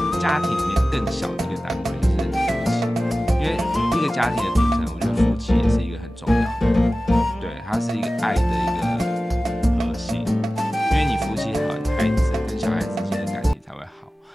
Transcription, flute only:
Already playing: D6
0.12 D#6
2.33 G5
2.48 E5
2.66 F5
2.82 A4
2.97 C5
3.11 F5
3.30 G5
3.46 A5
3.61 A#5
3.75 C6
3.92 D6
4.09 F5
4.22 A5
4.39 C6
4.57 D6
6.28 G#5
6.46 A5
6.63 C5
6.78 F5
6.92 A5
7.11 A#5
8.04 D#5
8.19 F5
8.37 A5
8.79 G5 A5
8.98 F5
10.57 A5
10.73 G5
11.37 D#5
11.54 D5
11.85 C5
13.11 D5
13.26 F5
13.43 A5

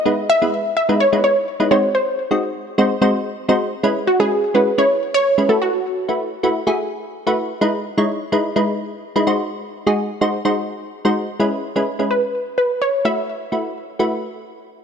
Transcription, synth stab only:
0.05 G#3 B3 D#4 E4 B4
0.42 G#3 B3 E4 B4
0.89 G#3 B3 D#4 E4 B4
1.12 G#3 B3 D#4 E4 B4
1.60 G#3 B3 D#4 E4 B4
1.71 G#3 C4 D#4 F#4 C5
2.31 G#3 C4 D#4 F#4 D#5
2.78 G#3 C4 D#4 F#4 C5
3.01 G#3 C4 D#4 F#4 C5
3.49 G#3 C4 D#4 F#4 C5
3.83 G#3 C#4 E4 B4
4.20 G#3 C#4 E4 B4
4.54 G#3 C#4 E4 F#4
4.78 G#3 C#4 E4 B4
5.38 G#3 C#4 E4 B4
5.49 A3 E4 F#4 B4
6.08 A3 E4 F#4 B4
6.43 A3 E4 F#4 B4
6.67 A3 E4 F#4 G#4
7.27 A3 E4 F#4 B4
7.61 G#3 D#4 E4 B4
7.98 G#3 D#4 E4 C#5
8.32 G#3 D#4 E4 B4
8.56 G#3 D#4 E4 B4
9.16 G#3 D#4 E4 B4
9.27 G#3 D#4 F#4 C5
9.87 G#3 D#4 F#4 G#4
10.21 G#3 D#4 F#4 C5
10.45 G#3 D#4 F#4 C5
11.05 G#3 D#4 F#4 C5
11.40 G#3 C#4 E4 B4
11.76 G#3 C#4 E4 B4
11.99 G#3 C#4 E4 B4
13.05 A3 E4 F#4 B4
13.52 A3 E4 F#4 B4
13.99 A3 E4 F#4 B4

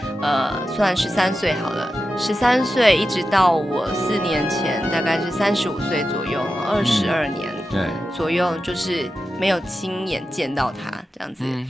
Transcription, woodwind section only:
0.01 C4 D#5
0.98 D#4 C#5
1.93 D#4 G#4
3.85 F#4 G#4
5.78 F4 G#4
7.71 F4 A#4
8.67 D#4
9.62 C#5
10.59 D#4 C5

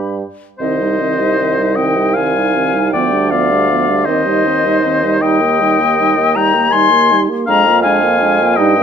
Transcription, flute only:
Already playing: B5
0.60 D#5
1.76 G5
2.16 G#5
2.92 G5
3.31 F5
4.05 D#5
5.20 G5
6.35 A#5
6.72 C6
7.48 A#5
7.83 G#5
8.55 G5

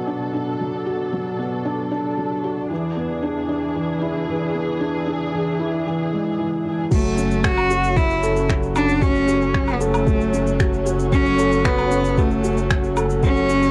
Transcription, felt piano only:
Already playing: F#3 B3 D4 F#4
0.07 D4
0.33 D4
0.60 F#3
0.86 F#4
1.12 F#3
1.39 B3
1.65 D4
1.91 D4
2.18 F#3
2.44 F#4
2.70 E3
2.96 B3
3.23 D4
3.49 D4
3.75 E3
4.02 E4
4.28 E3
4.54 B3
4.81 D4
5.07 D4
5.33 E3
5.60 E4
5.86 E3
6.12 G#3
6.39 E3
6.65 E3
6.91 F#3
7.18 C#4
7.44 F#4
7.70 F#4
7.97 F#3
8.23 A4
8.49 F#3
8.76 C#4
9.02 F#4
9.28 F#4
9.54 F#3
9.81 A4
10.07 F#3
10.33 C#4
10.60 F#4
10.86 F#4
11.12 F#3
11.39 A4
11.65 F#3
11.91 C#4
12.18 F#4
12.44 F#4
12.70 F#3
12.97 A4
13.23 F#3
13.49 C#4

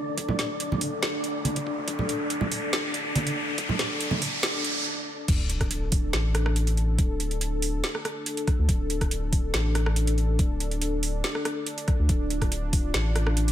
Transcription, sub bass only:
Already playing: A1
0.18 D1
1.78 D2
1.88 D1
2.73 A1
3.58 D1
5.28 D1
6.13 A1
6.98 D1
8.59 D2
8.69 D1
9.54 A1
10.39 D1
11.99 D2
12.09 D1
12.94 A1

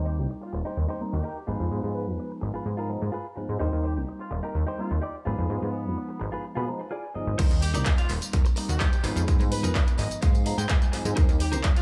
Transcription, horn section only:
0.07 G4
0.19 G4
0.42 F4
1.13 G4
1.95 B4
3.84 G4
3.96 G4
4.20 F4
4.78 F4
5.62 B3
7.62 G4
7.75 G4
7.98 F4
8.69 G4
9.52 B4
11.41 G4
11.53 G4
11.77 F4

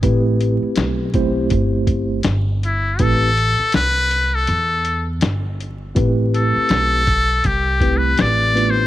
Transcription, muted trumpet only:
2.65 E4
3.01 A4
3.75 B4
4.34 A4
6.36 A4
7.46 G4
7.97 B4
8.21 D5
8.70 C5

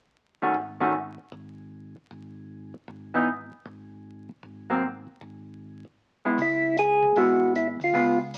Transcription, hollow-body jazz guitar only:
0.42 D#3 A3 C#4 F#4
0.80 D#3 A3 C#4 F#4
3.14 E3 B3 D#4
4.70 F#3 A#3 C4
6.25 G#3 B3 E4
7.16 G#3 B3 E4
7.94 G#3 B3 F4

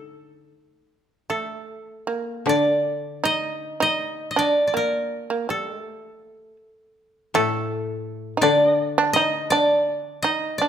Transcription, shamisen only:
0.00 A#3
1.30 A3
2.07 A#3
2.47 D4
3.24 D#4
3.80 D#4
4.36 D4
4.74 A#3
5.30 A#3
5.49 G3
5.69 G#3
5.81 A3
7.35 A3
8.37 D#4
8.43 D4
8.98 D4
9.16 D#4
9.52 D4
10.24 D#4
10.62 D4

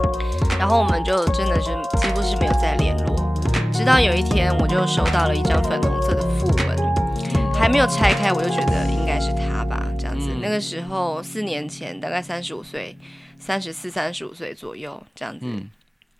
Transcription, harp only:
Already playing: F#4 A#4 C#5 F#5 A#5 C#6
0.13 C5 C6
0.42 A#4 A#5
0.70 G#4 G#5
0.90 A#4 A#5
1.27 C#5 C#6
1.66 C5 C6
1.94 A#4 A#5
2.22 F#4 F#5
2.41 G#4 G#5
2.60 A#4 A#5
2.79 D#5 D#6
3.17 C5 C6
3.46 A#4 A#5
3.74 F#4 F#5
3.92 A#4 A#5
4.31 D#5 D#6
4.69 C5 C6
4.98 A#4 A#5
5.25 F#4 F#5
5.45 A#4 A#5
5.64 C5 C6
5.83 C#5 C#6
6.20 C5 C6
6.49 A#4 A#5
6.77 G#4 G#5
6.97 A#4 A#5
7.35 C#5 C#6
7.73 C5 C6
8.01 A#4 A#5
8.30 F#4 F#5
8.49 G#4 G#5
8.68 A#4

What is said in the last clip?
然后我们就真的是几乎是没有再联络，直到有一天我就收到了一张粉红色的訃文，嗯，还没有拆开我就觉得应该是他吧，这样子，嗯，那个时候四年前大概三十五岁，三十四、三十五岁左右这样子，嗯，